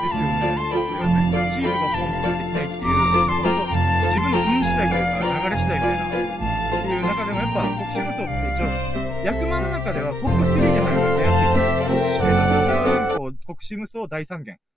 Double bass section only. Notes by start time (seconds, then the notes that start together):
0.12 D2
1.03 F1
1.93 F1
2.84 F1
3.73 F1
4.62 F1
5.52 F1
6.41 A1
7.32 A#1
8.28 C2
9.28 C2
10.26 F1
11.24 F1
12.21 F#1